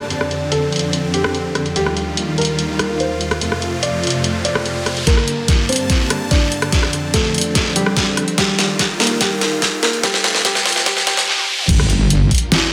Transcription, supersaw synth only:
Already playing: D3 A5
0.10 F2 C4
1.76 D#2 D#3 G3 F4
3.41 F2 C3 A3
5.07 G2 D3 A#3 A5
6.72 F2 C4
8.38 D#2 D#3 G3 F4
10.04 F2 C3 A3
11.69 G3 D4 F4 A#4

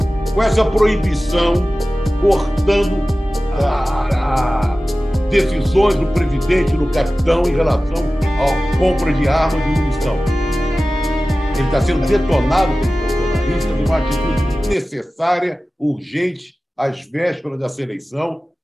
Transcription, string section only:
Already playing: D#3 A#3 G4 D5
3.59 D#3 C4 G#4
5.64 F4
7.70 A#3 G4 D5
11.81 C4 G#4

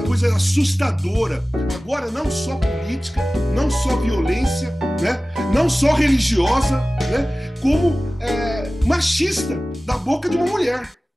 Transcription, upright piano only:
1.53 A3 C#4 D#4 F#4
2.24 F#4 G#4 D5
2.62 G#4 B4 E5
3.17 B4 D5 G#5
3.35 G#3 B3 D4 F#4
3.72 D5 G#5 B5
3.89 G#3 B3 D4 F#4
4.25 F#5
4.44 B4 D5 G5
4.81 G3 B3 D4 F#4 D5 A5
5.36 G3 B3 D4 F#4 D5 G5 B5
6.45 G5
6.62 C#5 D#5 G#5
6.98 A4 D#5 F#5
7.72 A3 C#4 D#4 F#4
8.28 A3 C#4 D#4 G#4
9.36 A3 C#4 D#4 F#4
10.29 G#3 C4 D#4 G#4

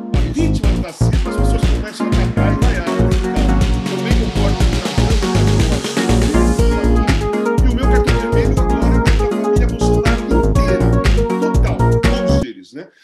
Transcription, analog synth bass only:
0.14 A#1
0.39 G#1
0.64 A#1
1.01 A#1
1.38 G#1
1.63 A#1
2.12 A#1
2.37 G#1
2.62 A#1
2.99 A#1
3.36 G#1
3.61 A#1
4.11 A#1
4.35 G#1
4.60 A#1
4.97 A#1
5.35 G#1
5.60 A#1
6.09 A#1
6.34 A#1
6.59 A#1
6.84 A#1
7.09 G#1
7.58 A#1
7.83 A#1
8.07 A#2
8.32 A#1
8.45 G#1
8.57 A#1
8.82 A#1
9.07 G#1
9.56 A#1
9.81 A#1
10.06 A#2
10.31 A#1
10.43 G#1
10.55 A#1
10.80 A#1
11.05 G#1
11.55 A#1
11.79 A#1
12.04 A#2
12.29 C#2

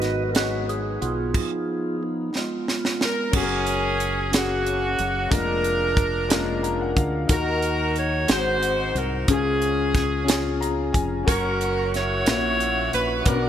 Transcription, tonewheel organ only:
Already playing: F#4 B4 D#5
0.29 A#4
0.37 B4
0.69 G#4
1.02 B3 F4 G#4
1.36 F3 B3 D#4
2.03 D#4
2.36 G#3 B3 F4
11.27 F#4 C#5 F#5 C#6
12.27 E5 F#5 C#6
13.26 B3 D5 D6

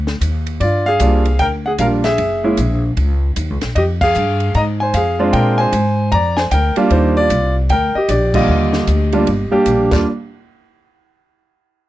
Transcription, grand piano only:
0.60 F4 D5
0.86 G#4 F5
1.01 G3 A#3 D4 F4
1.39 A#4 G5
1.66 G#4 F#5
1.80 G3 A#3 D4 F4 A#4 F5
2.04 G#4 E5
2.44 G#3 A#3 C#4 E4
3.75 G4 D#5
4.01 G#4 F5
4.55 D#5 A#5
4.80 C5 G#5
4.94 G#4 F5
5.19 G#3 C4 D4 F4
5.33 A#4 G5
5.58 C5 G#5
6.12 D5 A#5
6.37 C5 G#5
6.52 A#4 G5
6.77 G3 A#3 D4 F4
6.91 D#4 C5
7.17 F4 D5
7.70 A#4 G5
7.95 G4 D#5
8.09 G4 D5
8.35 D3 G3 A#3 F4 G4 D#5
9.13 G3 A#3 D4 F4
9.51 G3 A#3 D4 G4
9.91 G3 A#3 D4 F4

